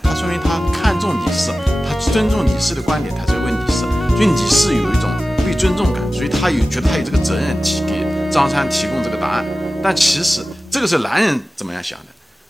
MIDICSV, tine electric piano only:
0, 0, Header, 1, 2, 480
1, 0, Start_track
1, 0, Key_signature, -6, "minor"
1, 0, Tempo, 404585
1, 53, Time_signature, 4, 2, 24, 8
1, 4853, Tempo, 430108
1, 6293, Tempo, 475059
1, 7253, Tempo, 515021
1, 7733, Tempo, 534283
1, 11518, End_track
2, 0, Start_track
2, 0, Title_t, "Tine electric piano"
2, 0, Program_c, 0, 4
2, 56, Note_on_c, 0, 63, 60
2, 64, Note_on_c, 0, 66, 55
2, 64, Note_on_c, 0, 73, 57
2, 65, Note_on_c, 0, 51, 53
2, 72, Note_on_c, 0, 77, 66
2, 351, Note_off_c, 0, 63, 0
2, 355, Note_off_c, 0, 66, 0
2, 355, Note_off_c, 0, 73, 0
2, 359, Note_off_c, 0, 77, 0
2, 528, Note_on_c, 0, 63, 65
2, 531, Note_on_c, 0, 65, 60
2, 538, Note_on_c, 0, 73, 59
2, 548, Note_on_c, 0, 80, 72
2, 758, Note_off_c, 0, 51, 0
2, 1089, Note_off_c, 0, 63, 0
2, 1091, Note_off_c, 0, 65, 0
2, 1094, Note_off_c, 0, 73, 0
2, 1099, Note_off_c, 0, 80, 0
2, 1973, Note_on_c, 0, 58, 61
2, 1979, Note_on_c, 0, 66, 55
2, 1989, Note_on_c, 0, 68, 58
2, 1994, Note_on_c, 0, 77, 63
2, 2270, Note_off_c, 0, 58, 0
2, 2274, Note_off_c, 0, 66, 0
2, 2278, Note_off_c, 0, 68, 0
2, 2281, Note_off_c, 0, 77, 0
2, 2446, Note_on_c, 0, 58, 67
2, 2452, Note_on_c, 0, 66, 56
2, 2459, Note_on_c, 0, 68, 55
2, 2467, Note_on_c, 0, 71, 59
2, 2526, Note_off_c, 0, 71, 0
2, 2526, Note_on_c, 0, 73, 73
2, 3007, Note_off_c, 0, 58, 0
2, 3010, Note_off_c, 0, 66, 0
2, 3013, Note_off_c, 0, 68, 0
2, 3047, Note_off_c, 0, 73, 0
2, 3422, Note_on_c, 0, 78, 52
2, 3428, Note_on_c, 0, 70, 49
2, 3668, Note_off_c, 0, 78, 0
2, 3671, Note_off_c, 0, 70, 0
2, 3689, Note_on_c, 0, 82, 55
2, 3698, Note_on_c, 0, 73, 46
2, 3891, Note_on_c, 0, 59, 64
2, 3895, Note_off_c, 0, 73, 0
2, 3897, Note_on_c, 0, 63, 57
2, 3903, Note_on_c, 0, 47, 52
2, 3906, Note_on_c, 0, 70, 52
2, 3909, Note_on_c, 0, 73, 67
2, 4137, Note_off_c, 0, 82, 0
2, 4185, Note_off_c, 0, 59, 0
2, 4188, Note_off_c, 0, 63, 0
2, 4193, Note_off_c, 0, 70, 0
2, 4194, Note_off_c, 0, 73, 0
2, 4379, Note_on_c, 0, 59, 66
2, 4381, Note_on_c, 0, 63, 63
2, 4386, Note_on_c, 0, 70, 59
2, 4391, Note_on_c, 0, 75, 76
2, 4594, Note_off_c, 0, 47, 0
2, 4859, Note_off_c, 0, 59, 0
2, 4860, Note_off_c, 0, 63, 0
2, 4862, Note_off_c, 0, 70, 0
2, 4862, Note_on_c, 0, 58, 61
2, 4864, Note_off_c, 0, 75, 0
2, 4868, Note_on_c, 0, 65, 62
2, 4872, Note_on_c, 0, 46, 50
2, 4878, Note_on_c, 0, 68, 61
2, 4879, Note_on_c, 0, 74, 68
2, 5545, Note_off_c, 0, 46, 0
2, 5628, Note_off_c, 0, 58, 0
2, 5631, Note_off_c, 0, 65, 0
2, 5636, Note_off_c, 0, 68, 0
2, 5637, Note_off_c, 0, 74, 0
2, 5795, Note_on_c, 0, 58, 60
2, 5800, Note_on_c, 0, 63, 52
2, 5805, Note_on_c, 0, 46, 51
2, 5810, Note_on_c, 0, 66, 56
2, 5818, Note_on_c, 0, 75, 66
2, 6099, Note_off_c, 0, 58, 0
2, 6102, Note_off_c, 0, 63, 0
2, 6107, Note_off_c, 0, 66, 0
2, 6110, Note_off_c, 0, 75, 0
2, 6299, Note_on_c, 0, 58, 62
2, 6302, Note_on_c, 0, 63, 55
2, 6306, Note_on_c, 0, 65, 45
2, 6313, Note_on_c, 0, 75, 69
2, 6359, Note_on_c, 0, 66, 59
2, 6361, Note_off_c, 0, 65, 0
2, 6511, Note_off_c, 0, 46, 0
2, 6753, Note_off_c, 0, 66, 0
2, 6753, Note_on_c, 0, 56, 58
2, 6755, Note_on_c, 0, 62, 61
2, 6764, Note_off_c, 0, 58, 0
2, 6765, Note_on_c, 0, 66, 58
2, 6766, Note_off_c, 0, 63, 0
2, 6766, Note_on_c, 0, 46, 51
2, 6771, Note_off_c, 0, 75, 0
2, 6773, Note_on_c, 0, 70, 59
2, 6819, Note_on_c, 0, 71, 72
2, 6831, Note_off_c, 0, 70, 0
2, 7479, Note_off_c, 0, 46, 0
2, 7554, Note_off_c, 0, 56, 0
2, 7555, Note_off_c, 0, 62, 0
2, 7559, Note_off_c, 0, 66, 0
2, 7584, Note_off_c, 0, 71, 0
2, 7708, Note_on_c, 0, 54, 68
2, 7732, Note_on_c, 0, 63, 57
2, 7738, Note_on_c, 0, 39, 65
2, 7749, Note_on_c, 0, 65, 58
2, 7768, Note_on_c, 0, 73, 74
2, 7867, Note_off_c, 0, 54, 0
2, 7880, Note_off_c, 0, 63, 0
2, 7883, Note_off_c, 0, 39, 0
2, 7889, Note_off_c, 0, 65, 0
2, 7899, Note_off_c, 0, 73, 0
2, 7974, Note_on_c, 0, 54, 69
2, 7997, Note_on_c, 0, 63, 63
2, 8005, Note_on_c, 0, 39, 69
2, 8016, Note_on_c, 0, 65, 62
2, 8038, Note_on_c, 0, 73, 75
2, 11280, Note_off_c, 0, 54, 0
2, 11303, Note_off_c, 0, 63, 0
2, 11311, Note_off_c, 0, 39, 0
2, 11322, Note_off_c, 0, 65, 0
2, 11344, Note_off_c, 0, 73, 0
2, 11518, End_track
0, 0, End_of_file